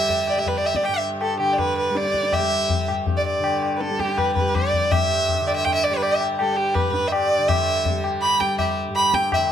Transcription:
Already playing: G2 D3 G3 E5
0.09 tabla tin, tabla ge
0.27 D5, tabla na
0.38 G3 E5
0.46 B4, tabla tin, tabla ge
0.57 D5
0.65 E5, tabla na
0.75 D5, tabla ke
0.84 G5, tabla na
0.88 G2
0.94 E5
1.21 A4, tabla na
1.39 D3 G4, tabla na
1.53 D5
1.58 B4, tabla tin, tabla ge
1.78 B4
1.90 G3
1.95 D5, tabla te
2.05 tabla te
2.14 tabla ke
2.23 tabla te
2.33 E5, tabla na, tabla ge
2.39 G3
2.69 tabla tin, tabla ge
2.88 G2, tabla na
3.07 tabla tin, tabla ge
3.17 D5
3.27 D5
3.40 D3
3.44 tabla na
3.63 tabla na
3.76 B4
3.81 A4, tabla te
3.90 G3, tabla te
3.99 G4, tabla ke
4.09 tabla te
4.18 B4, tabla na, tabla ge
4.36 B4, tabla ge
4.40 G3
4.55 D5, tabla na, tabla ge
4.73 tabla ge
4.91 G2 E5, tabla na, tabla ge
5.29 tabla tin, tabla ge
5.41 D3
5.47 D5, tabla na
5.56 E5
5.65 G5, tabla tin, tabla ge
5.74 E5
5.83 D5, tabla na
5.90 G3 B4
6.02 D5, tabla na
6.12 E5
6.21 tabla na
6.39 G3 A4, tabla na
6.57 G4
6.74 B4, tabla na, tabla ge
6.90 G2 B4, tabla te
7.08 E5
7.12 D5, tabla na
7.39 D3
7.48 E5, tabla na, tabla ge
7.85 G3, tabla tin, tabla ge
8.04 tabla na
8.22 B5, tabla na
8.39 G3 G5, tabla ke
8.58 E5, tabla na, tabla ge
8.88 G2
8.96 B5, tabla na
9.14 G5, tabla ke
9.32 E5, tabla na, tabla ge
9.38 D3

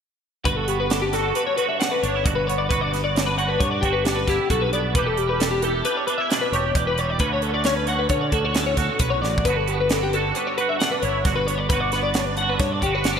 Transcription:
0.45 G1 G2 F#4 B4, kick, closed hi-hat
0.56 A4
0.68 B3 G4, closed hi-hat
0.80 B4
0.90 D4 A4, snare, closed hi-hat
1.02 G4
1.13 D3 F#4 A4, snare, closed hi-hat
1.35 D4 B4, closed hi-hat
1.47 C#5
1.57 F#4 B4, closed hi-hat
1.69 E5
1.80 D3 D4 F#5, snare, closed hi-hat
1.91 B4
2.03 G1 D4 C#5, closed hi-hat
2.15 E4
2.24 G1 G2 F#4 D5, kick, closed hi-hat
2.35 B4
2.47 B3 C#5, closed hi-hat
2.58 D5
2.69 G1 G2 F#4 B4, kick, closed hi-hat
2.81 D5
2.92 B3 B4, snare, closed hi-hat
3.04 D5
3.15 D4 C#5, snare, closed hi-hat
3.26 B4
3.38 D3 F#4 F#5, closed hi-hat
3.48 B4
3.60 G2 D4 C#5, kick, closed hi-hat
3.71 D5
3.81 G1 F#4 G4, kick, closed hi-hat
3.93 B4
4.05 D3 D4 G4, snare, closed hi-hat
4.16 B4
4.27 G1 E4 G4, kick, snare, closed hi-hat
4.50 B1 G2 F#4 A4, kick, closed hi-hat
4.62 B4
4.73 B3 D5, closed hi-hat
4.95 E1 E2 E3 G3 D4 G4 B4, kick, closed hi-hat
5.06 A4
5.17 G3 G4, closed hi-hat
5.29 B4
5.40 D4 A4, snare, closed hi-hat
5.51 G4
5.62 E3 G4 A4, closed hi-hat
5.85 D4 B4, closed hi-hat
5.97 C#5
6.07 D4 B4, closed hi-hat
6.18 E4 E5
6.30 B2 D4 F#5, snare, closed hi-hat
6.41 B4
6.52 E1 G4 C#5, closed hi-hat
6.75 E1 E2 G4 D5, kick, closed hi-hat
6.87 B4
6.98 G3 C#5, closed hi-hat
7.10 D5
7.19 D2 D3 A3 C#4 F#4 B4, kick, closed hi-hat
7.33 C#5
7.42 A3 A4, closed hi-hat
7.54 D5
7.64 C#4 C#5, snare, closed hi-hat
7.77 B4
7.87 D3 F#4 F#5, closed hi-hat
7.99 B4
8.09 D3 C#4 C#5, kick, closed hi-hat
8.21 D5
8.32 D2 F#4 A4, kick, closed hi-hat
8.45 C#5
8.54 A2 C#4 A4, snare, closed hi-hat
8.67 C#5
8.77 D2 F#4 A4, kick, snare, closed hi-hat
8.99 B1 E2 B4, kick, closed hi-hat
9.10 C#5
9.22 A1 F#2 D5, snare
9.38 kick
9.45 G1 G2 D3 B3 D4 B4, kick, closed hi-hat
9.49 F#4
9.57 A4
9.68 B3 G4, closed hi-hat
9.80 B4
9.89 D4 A4, snare, closed hi-hat
10.03 G4
10.13 D3 F#4 A4, closed hi-hat
10.35 D4 B4, closed hi-hat
10.47 C#5
10.58 F#4 B4, closed hi-hat
10.69 E5
10.79 D3 D4 F#5, snare, closed hi-hat
10.91 B4
11.02 G1 E4 C#5, closed hi-hat
11.24 G1 G2 F#4 D5, kick, snare, closed hi-hat
11.36 B4
11.47 B3 C#5, closed hi-hat
11.58 D5
11.69 G1 G2 F#4 B4, kick, closed hi-hat
11.80 D5
11.92 B3 B4, snare, closed hi-hat
12.03 D5
12.14 C#5, snare, closed hi-hat
12.18 D4
12.26 B4
12.37 D3 F#5, closed hi-hat
12.41 F#4
12.49 B4
12.59 G2 D4 C#5, kick, snare, closed hi-hat
12.72 D5
12.82 G1 F#4 G4, kick, closed hi-hat
12.95 B4
13.04 D3 G4, snare, closed hi-hat
13.08 D4

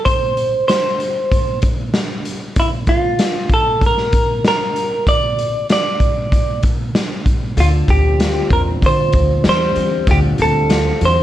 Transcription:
0.05 C5, kick, closed hi-hat
0.37 closed hi-hat
0.68 C5, snare, closed hi-hat
1.00 closed hi-hat
1.32 kick, closed hi-hat
1.62 kick, closed hi-hat
1.94 snare, closed hi-hat
2.25 closed hi-hat
2.56 E4, kick, closed hi-hat
2.87 F4, kick, closed hi-hat
3.19 snare, closed hi-hat
3.49 kick, closed hi-hat
3.54 A4
3.81 kick, closed hi-hat
3.86 A#4
3.97 snare
4.12 kick, closed hi-hat
4.45 A#4, snare, closed hi-hat
4.76 closed hi-hat
5.07 D5, kick, closed hi-hat
5.38 closed hi-hat
5.69 D5, snare, closed hi-hat
6.00 kick, closed hi-hat
6.32 kick, closed hi-hat
6.63 kick, closed hi-hat
6.95 snare, closed hi-hat
7.26 kick, closed hi-hat
7.57 D2 D3 F4, closed hi-hat
7.88 D2 C4 G4, kick, closed hi-hat
8.20 F4, snare, closed hi-hat
8.50 E2 C4 A#4, kick, closed hi-hat
8.82 D3 F4 C5, kick, closed hi-hat
9.12 D2 C4, kick, closed hi-hat
9.44 E2 G3, snare, closed hi-hat
9.49 C5
9.75 E2 C4, closed hi-hat
10.07 D2 D3 F4 G4, kick, closed hi-hat
10.38 D2 C4 A4, closed hi-hat
10.69 F4, snare, closed hi-hat
11.01 E2 C4, closed hi-hat
11.05 C5

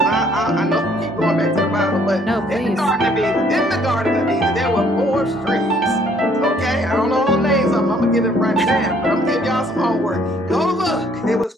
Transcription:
0.11 D2 G5
0.36 F5
0.47 E3 F3 C4 D4
0.72 D5
0.83 A1
1.19 E3 F3 C4 D4 E5
1.44 C5
1.56 G2 D5
1.79 D5
1.92 G3 B3 F4
2.28 D2
2.64 G3 B3 F4
2.88 A5
3.00 C2 G5
3.23 E5
3.34 B3 C4 D4 E4
3.58 D5
3.70 G1
4.05 B3 C4 D4 E4 E5
4.27 F5
4.41 F2 G5
4.65 F5
4.76 G3 A3 D4 D#4 F4
5.13 C2
5.47 G3 A3 D4 D#4 F4 G5
5.70 A5
5.82 A#1 G5
6.06 F5
6.19 A3 A#3 C4 D4 E5
6.44 D5
6.57 F1
6.90 A3 A#3 C4 D4 E5
7.16 C5
7.27 D#2 G3 C#5
7.49 C#5
7.63 F3 G3 C4 C#4 D#4
7.99 A#1 A#2
8.35 F3 G3 C4 C#4 D#4
8.56 A5
8.68 D2 G5
8.90 F5
9.04 F3 C4 D4 E4 E5
9.27 D5
9.41 A1
9.75 F3 C4 D4 E4
10.12 F#2
10.50 F#3 A3 E4
10.86 B1
11.23 G3 A3 B3 D#4

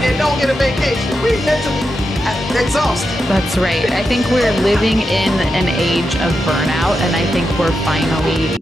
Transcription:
Already playing: G4 G5
0.08 C2 C3 G3 C4, kick, crash
0.25 C2 C3 G3 C4, crash
0.42 C2 C3 G3 C4 F5, snare, crash
0.60 C2 C3 G3 C4 D#5, kick, crash
0.77 C2 C3 G3 C4 F5, kick, crash
0.95 C2 C3 G3 C4 D#5, crash
1.12 C2 C3 G3 C4 F5, snare, crash
1.30 G1 G2 D3 G3 F5, kick, crash
1.47 G1 G2 D3 G3 A#5, crash
1.64 G1 G2 D3 G3, crash
1.81 G1 G2 D3 G3, snare, crash
1.98 G2 D3 G3, kick, crash
2.16 G1 G2 D3 G3 A#5, kick, crash
2.33 G1 G2 D3 G3, crash
2.49 G1 G2 D3 G3 C6, snare, crash
2.67 G#1 G2 D3 G3 A#5, kick, crash
2.85 A#1 A#2 F3 A#3 G5, kick, crash
3.02 A#1 A#2 F3 A#3 F#5, crash
3.19 A#1 A#2 F3 A#3 F5, snare, crash
3.36 A#1 A#2 F3 A#3 G5, kick, crash
3.52 A#1 A#2 F3 A#3 F5, kick, crash
3.70 A#1 A#2 F3 A#3 D5, crash
3.88 A#1 A#2 F3 A#3, snare, crash
4.04 G#1 G#2 D#3 G#3, kick, crash
4.23 G#1 G#2 D#3 G#3, crash
4.40 G#1 G#2 D#3 G#3, crash
4.58 G#1 G#2 D#3 G#3, snare, crash
4.74 G#2 D#3 G#3, kick, crash
4.92 G#1 G#2 D#3 G#3 A#5, kick, crash
5.09 G#1 G#2 D#3 G#3, crash
5.25 G#1 G#2 D#3 G#3 C6, snare, crash
5.42 D2 G#2 D#3 G#3 A#5, kick, crash
5.60 C2 C3 G3 C4 G5, kick, crash
5.78 C2 C3 G3 C4 F5, crash
5.95 C2 C3 G3 C4 F5, snare, crash
6.11 C2 C3 G3 C4 G5, kick, crash
6.30 C2 C3 G3 C4 F5, kick, crash
6.48 C2 C3 G3 C4 C5, crash
6.65 C2 C3 G3 C4, snare, crash
6.82 G1 G2 D3 G3, kick, crash
6.98 G1 G2 D3 G3, crash
7.16 G1 G2 D3 G3, crash
7.33 G1 G2 D3 G3, snare, crash
7.50 G2 D3 G3 C6, kick, crash
7.68 G1 G2 D3 G3 A#5, kick, crash
7.85 G1 G2 D3 G3 G5, crash
8.02 G1 G2 D3 G3 F5, snare, crash
8.19 C2 G2 D3 G3 C5, kick, crash
8.36 A#1 A#2 F3 A#3 A#4, kick, crash
8.53 F3 A#3, crash

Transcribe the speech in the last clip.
and don't get a vacation. We mentally uh, exhausted. That's right. I think we're living in an age of burnout, and I think we're finally